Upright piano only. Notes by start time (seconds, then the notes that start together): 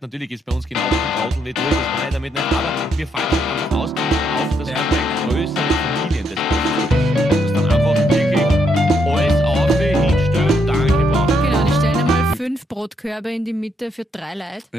3.70 D2 D3 F#3 C4 E4
4.36 D3 E3 A3 D4
5.25 D2 D3
5.30 F#3 C4
5.36 E4
8.34 G3 A3 B3 F4
9.94 G3 A3 B3 F4
11.53 G3 A3 B3 F4